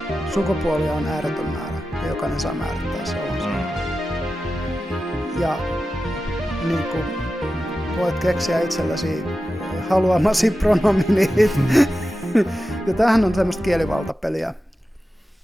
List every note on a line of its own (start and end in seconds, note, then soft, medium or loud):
0.00 1.89 A#3 medium
0.00 1.89 F4 medium
0.00 0.11 F5 loud
0.09 0.19 D#2 loud
0.09 1.91 D#3 medium
0.09 0.64 D#4 medium
0.09 0.64 F4 medium
0.09 1.91 G4 medium
0.09 0.20 G4 loud
0.09 0.64 G4 medium
0.09 0.34 D#5 loud
0.21 0.30 D#2 loud
0.21 0.31 F4 medium
0.32 0.43 D#4 medium
0.32 0.55 C5 loud
0.44 0.53 D#2 loud
0.55 0.64 D#2 loud
0.55 0.66 G3 medium
0.55 1.20 A#4 medium
0.66 0.77 G4 medium
0.78 0.87 D#2 loud
0.78 0.88 F4 medium
0.89 0.99 D#2 medium
1.01 1.10 D#2 loud
1.01 1.11 A#3 medium
1.12 1.23 G3 medium
1.24 1.33 D#3 loud
1.24 1.65 D#4 medium
1.24 1.65 F4 medium
1.24 1.34 G4 medium
1.24 1.65 G4 loud
1.35 1.46 F4 medium
1.47 1.56 D#2 loud
1.47 1.57 D#4 medium
1.58 1.69 A#3 medium
1.69 1.79 D#2 medium
1.69 1.80 G3 medium
1.92 2.02 F1 loud
1.92 5.55 F3 medium
1.92 5.55 C4 medium
1.92 3.74 D#4 medium
1.92 2.47 D#4 medium
1.92 2.47 F4 medium
1.92 5.55 G#4 medium
1.92 2.03 G#4 loud
1.92 2.47 G#4 loud
2.04 2.13 F1 loud
2.04 2.14 F4 medium
2.15 2.26 D#4 medium
2.27 2.36 F1 loud
2.38 2.48 F1 loud
2.38 2.49 G#3 medium
2.50 2.60 G#4 medium
2.61 2.71 F1 loud
2.61 2.72 F4 medium
2.61 2.86 A#4 medium
2.73 2.82 F1 medium
2.84 2.93 F1 loud
2.84 2.94 C4 medium
2.84 3.01 C5 loud
2.95 3.06 G#3 medium
3.00 3.08 F5 medium
3.07 3.16 F2 medium
3.07 3.48 D#4 medium
3.07 3.48 F4 medium
3.07 3.48 G#4 medium
3.07 3.17 G#4 medium
3.07 3.54 D#5 loud
3.18 3.29 F4 medium
3.30 3.39 C2 loud
3.30 3.40 D#4 medium
3.41 3.52 C4 medium
3.53 3.62 C2 loud
3.53 3.63 G#3 medium
3.53 3.75 F5 loud
3.76 3.85 F1 loud
3.76 4.30 D#4 medium
3.76 4.30 F4 medium
3.76 8.30 F4 medium
3.76 3.86 G#4 loud
3.76 4.30 A#4 medium
3.76 3.97 F5 loud
3.87 3.97 F1 loud
3.87 3.98 F4 medium
3.98 4.09 D#4 medium
3.98 4.23 D#5 loud
4.10 4.19 F1 loud
4.21 4.31 F1 loud
4.21 4.32 G#3 medium
4.21 4.90 C5 medium
4.33 4.43 G#4 medium
4.44 4.54 F1 loud
4.44 4.55 F4 medium
4.56 4.65 F1 loud
4.67 4.77 F1 loud
4.67 4.78 C4 medium
4.79 4.89 G#3 medium
4.90 5.00 F2 loud
4.90 5.31 D#4 medium
4.90 5.31 F4 medium
4.90 5.31 G#4 loud
4.90 5.01 G#4 medium
5.02 5.12 F4 medium
5.13 5.23 C2 medium
5.13 5.24 D#4 medium
5.25 5.35 C4 medium
5.36 5.45 C2 loud
5.36 5.46 G#3 medium
5.36 5.60 A#4 medium
5.59 5.68 F1 loud
5.59 7.40 A#3 medium
5.59 6.14 D4 medium
5.59 7.40 D4 medium
5.59 6.14 F4 medium
5.59 6.14 A#4 medium
5.59 6.04 C5 loud
5.59 5.69 F5 loud
5.70 5.80 F1 loud
5.70 5.81 F4 medium
5.82 5.92 D4 medium
5.93 6.03 F1 medium
6.05 6.14 F1 loud
6.05 6.15 F3 medium
6.05 6.40 A#4 loud
6.16 6.27 F5 medium
6.28 6.37 F1 loud
6.28 6.38 F4 medium
6.39 6.48 F1 loud
6.39 6.52 D#5 loud
6.50 6.60 F1 loud
6.50 6.61 A#3 medium
6.50 6.86 D5 loud
6.62 6.72 F3 medium
6.73 6.83 F2 loud
6.73 7.14 D4 medium
6.73 7.14 F4 medium
6.73 7.14 A#4 medium
6.73 6.84 F5 medium
6.85 6.95 F4 medium
6.85 7.41 C5 loud
6.96 7.06 A#1 loud
6.96 7.07 D4 medium
7.08 7.18 A#3 medium
7.19 7.29 A#1 loud
7.19 7.30 F3 medium
7.42 7.51 D#2 loud
7.42 8.33 D#3 medium
7.42 8.33 A#3 medium
7.42 7.97 D#4 medium
7.42 7.97 F4 medium
7.42 7.52 G4 loud
7.42 8.33 G4 medium
7.42 7.97 G4 medium
7.42 7.85 A#4 loud
7.53 7.63 D#2 loud
7.53 7.64 F4 medium
7.65 7.75 D#4 medium
7.76 7.86 D#2 loud
7.88 7.97 D#2 loud
7.88 7.98 G3 medium
7.88 8.09 A#4 medium
7.99 8.10 G4 medium
8.11 8.20 D#2 loud
8.11 8.21 F4 medium
8.11 8.98 C5 loud
8.22 8.32 D#2 medium
8.34 8.43 F2 loud
8.34 9.24 F3 medium
8.34 9.24 G#3 medium
8.34 8.44 C4 medium
8.34 9.24 C4 medium
8.34 9.24 D#4 medium
8.34 8.52 D#4 medium
8.34 8.52 F4 medium
8.34 8.52 G#4 medium
8.45 8.56 G#3 medium
8.57 8.66 F3 loud
8.57 8.98 D#4 medium
8.57 8.98 F4 medium
8.57 8.98 G4 medium
8.57 8.67 G#4 medium
8.68 8.78 F4 medium
8.79 8.89 F2 medium
8.79 8.90 D#4 medium
8.91 9.01 C4 medium
9.02 9.12 F2 medium
9.02 9.13 G#3 medium
9.25 9.35 F2 loud
9.25 12.88 F3 medium
9.25 12.88 C4 medium
9.25 12.88 D#4 medium
9.25 9.46 D#4 medium
9.25 9.46 F4 medium
9.25 12.88 G#4 medium
9.25 9.46 G#4 loud
9.25 9.36 G#4 loud
9.37 9.47 F4 medium
9.48 9.58 F2 loud
9.48 9.59 D#4 medium
9.60 9.70 C4 medium
9.60 10.14 D#4 medium
9.60 10.14 F4 medium
9.60 10.14 G#4 medium
9.71 9.81 F2 medium
9.71 9.82 G#3 medium
9.83 9.93 G#4 medium
9.94 10.03 F2 loud
9.94 10.04 F4 medium
10.05 10.15 F2 medium
10.05 10.16 D#4 medium
10.17 10.26 F2 loud
10.17 10.27 C4 medium
10.28 10.39 G#3 medium
10.40 10.49 F3 loud
10.40 10.50 G#4 medium
10.63 10.72 F2 medium
10.63 10.73 D#4 medium
10.74 10.85 C4 medium
10.86 10.95 D#2 loud
10.86 10.96 G#3 medium
10.86 10.99 D#4 medium
10.86 10.99 F4 medium
10.86 10.99 G#4 loud
10.97 11.07 G#4 medium
11.08 11.18 F2 loud
11.08 11.29 D#4 medium
11.08 11.29 F4 medium
11.08 11.29 G#4 loud
11.08 11.19 G#4 loud
11.20 11.30 F4 medium
11.31 11.41 F2 loud
11.31 11.42 D#4 medium
11.43 11.53 C4 medium
11.43 11.98 D#4 medium
11.43 11.98 F4 medium
11.43 11.98 G#4 loud
11.54 11.64 F2 medium
11.54 11.65 G#3 medium
11.66 11.76 G#4 medium
11.77 11.87 F2 loud
11.77 11.88 F4 medium
11.89 11.98 F2 loud
11.89 11.99 D#4 medium
12.00 12.10 F2 loud
12.00 12.11 C4 medium
12.12 12.22 G#3 medium
12.23 12.32 F3 loud
12.23 12.33 G#4 medium
12.46 12.55 F2 loud
12.46 12.89 A#3 medium
12.46 12.56 D#4 medium
12.57 12.68 C4 medium
12.69 12.78 D#2 medium
12.69 12.79 G#3 medium
12.69 12.82 D#4 medium
12.69 12.82 F4 medium
12.69 12.82 G#4 medium
12.80 12.91 G#4 medium
12.92 13.01 F1 loud
12.92 14.10 F3 medium
12.92 13.37 G#3 loud
12.92 14.10 C4 medium
12.92 14.10 F4 medium
12.92 14.10 G4 medium
13.14 13.24 F1 loud
13.26 13.35 F1 medium
13.37 13.47 F1 loud
13.37 13.60 G3 loud
13.60 13.70 F1 loud
13.60 14.10 G3 loud
13.72 13.81 F1 medium
13.83 13.93 F1 loud
14.06 14.10 F2 loud